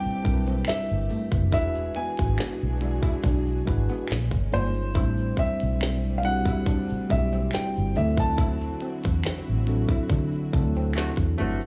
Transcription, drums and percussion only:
0.03 shaker
0.25 kick, closed hi-hat
0.47 shaker
0.65 finger snap, closed hi-hat, shaker
0.69 snare
0.89 shaker
1.10 open hi-hat, shaker
1.31 kick, shaker
1.52 kick, closed hi-hat, shaker
1.74 shaker
1.95 closed hi-hat
2.17 kick, closed hi-hat, shaker
2.38 finger snap, snare, closed hi-hat, shaker
2.61 shaker
2.81 closed hi-hat
3.02 kick, shaker
3.22 kick, closed hi-hat, shaker
3.45 shaker
3.67 kick, closed hi-hat
3.89 shaker
4.08 finger snap, closed hi-hat, shaker
4.12 snare
4.31 kick, shaker
4.52 open hi-hat, shaker
4.74 shaker
4.94 kick, closed hi-hat, shaker
5.17 shaker
5.37 kick, closed hi-hat
5.60 closed hi-hat, shaker
5.81 finger snap, snare, closed hi-hat, shaker
6.04 shaker
6.23 closed hi-hat
6.45 kick, shaker
6.66 kick, closed hi-hat, shaker
6.89 shaker
7.10 kick, closed hi-hat
7.32 shaker
7.51 finger snap, snare, closed hi-hat, shaker
7.76 shaker
7.95 open hi-hat, shaker
8.17 kick, shaker
8.37 kick, closed hi-hat, shaker
8.60 shaker
8.81 closed hi-hat
9.03 kick, closed hi-hat, shaker
9.24 finger snap, snare, closed hi-hat, shaker
9.47 shaker
9.67 closed hi-hat
9.89 kick, shaker
10.09 kick, closed hi-hat, shaker
10.32 shaker
10.53 kick, closed hi-hat
10.75 shaker
10.93 finger snap, closed hi-hat, shaker
10.98 snare
11.16 kick, closed hi-hat, shaker
11.38 closed hi-hat, shaker
11.61 shaker

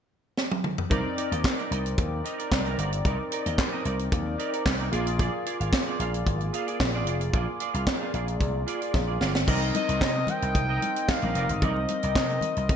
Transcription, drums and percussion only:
0.38 snare
0.52 high tom
0.64 mid tom
0.78 floor tom
0.91 kick, closed hi-hat
1.18 closed hi-hat
1.32 closed hi-hat
1.44 kick, snare, clap
1.59 closed hi-hat
1.72 closed hi-hat
1.86 closed hi-hat
1.98 kick, closed hi-hat
2.25 closed hi-hat
2.39 closed hi-hat
2.52 kick, snare, clap
2.66 closed hi-hat
2.79 closed hi-hat
2.92 closed hi-hat
3.05 kick, closed hi-hat
3.32 closed hi-hat
3.46 closed hi-hat
3.58 kick, snare, clap
3.85 closed hi-hat
3.99 closed hi-hat
4.12 kick, closed hi-hat
4.39 closed hi-hat
4.53 closed hi-hat
4.66 kick, snare, clap
4.79 closed hi-hat
4.93 closed hi-hat
5.07 closed hi-hat
5.19 kick, closed hi-hat
5.46 closed hi-hat
5.61 closed hi-hat
5.73 kick, snare, clap
6.00 closed hi-hat
6.14 closed hi-hat
6.27 kick, closed hi-hat
6.41 closed hi-hat
6.54 closed hi-hat
6.68 closed hi-hat
6.80 kick, snare, clap
7.07 closed hi-hat
7.21 closed hi-hat
7.33 kick, closed hi-hat
7.60 closed hi-hat
7.74 closed hi-hat
7.87 kick, snare, clap
8.14 closed hi-hat
8.28 closed hi-hat
8.40 kick, closed hi-hat
8.68 closed hi-hat
8.82 closed hi-hat
8.94 kick, snare
9.21 snare
9.35 snare
9.48 kick, crash, muted conga, low conga
9.62 closed hi-hat
9.74 closed hi-hat, high conga
9.89 closed hi-hat
10.01 kick, snare, clap, muted conga
10.16 muted conga
10.27 closed hi-hat, high conga, low conga
10.42 closed hi-hat
10.55 kick, closed hi-hat, muted conga
10.82 closed hi-hat, high conga
10.96 closed hi-hat
11.09 kick, snare, clap, muted conga
11.22 closed hi-hat, muted conga, high conga
11.35 closed hi-hat
11.49 closed hi-hat
11.62 kick, closed hi-hat, low conga
11.76 muted conga
11.88 closed hi-hat, high conga
12.03 closed hi-hat
12.15 kick, snare, clap, muted conga
12.30 closed hi-hat, muted conga
12.41 closed hi-hat, high conga, low conga
12.56 closed hi-hat
12.69 kick, closed hi-hat, muted conga

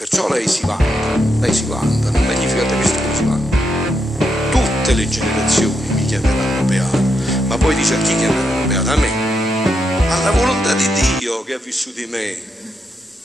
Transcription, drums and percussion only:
0.13 snare
0.30 snare
0.47 snare
0.63 mid tom
0.80 kick, open hi-hat
1.15 open hi-hat
1.48 snare, open hi-hat
1.83 open hi-hat
2.17 kick, open hi-hat
2.51 open hi-hat
2.85 snare, open hi-hat
3.19 open hi-hat
3.53 kick, open hi-hat
3.87 open hi-hat
4.21 snare, open hi-hat
4.55 kick, open hi-hat
4.89 kick, open hi-hat
5.23 open hi-hat
5.57 snare, open hi-hat
5.92 open hi-hat
6.25 kick, open hi-hat
6.60 open hi-hat
6.93 snare, open hi-hat
7.27 open hi-hat
7.62 kick, open hi-hat
7.96 open hi-hat
8.29 snare, open hi-hat
8.63 open hi-hat
8.97 kick, open hi-hat
9.31 open hi-hat
9.65 snare, open hi-hat
10.00 kick, open hi-hat
10.33 kick, open hi-hat
10.68 open hi-hat
11.02 kick

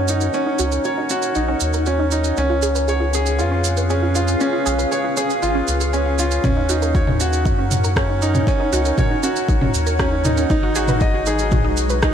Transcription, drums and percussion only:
0.08 shaker
0.21 shaker
0.33 shaker
0.59 shaker
0.72 shaker
0.84 shaker
1.10 shaker
1.22 shaker
1.35 shaker
1.60 shaker
1.73 shaker
1.86 shaker
2.11 shaker
2.24 shaker
2.37 shaker
2.62 shaker
2.75 shaker
2.88 shaker
3.14 shaker
3.26 shaker
3.39 shaker
3.64 shaker
3.77 shaker
3.90 shaker
4.15 shaker
4.28 shaker
4.40 shaker
4.66 shaker
4.79 shaker
4.92 shaker
5.17 shaker
5.30 shaker
5.43 shaker
5.68 shaker
5.81 shaker
5.93 shaker
6.19 shaker
6.31 shaker
6.44 kick, mid tom, shaker
6.69 shaker
6.82 shaker
6.95 kick, shaker
7.07 mid tom
7.20 shaker
7.33 shaker
7.46 kick, shaker
7.71 mid tom, shaker
7.84 shaker
7.96 kick, cross-stick, shaker
8.22 shaker
8.35 mid tom, shaker
8.47 kick, shaker
8.73 shaker
8.85 shaker
8.98 kick, mid tom, shaker
9.23 shaker
9.36 shaker
9.49 kick, shaker
9.61 mid tom
9.74 shaker
9.87 shaker
9.99 kick, cross-stick, shaker
10.25 mid tom, shaker
10.37 shaker
10.50 kick, shaker
10.75 shaker
10.88 mid tom, shaker
11.01 kick, shaker
11.26 shaker
11.39 shaker
11.51 kick, mid tom, shaker
11.77 shaker
11.90 shaker
12.03 kick, cross-stick, shaker

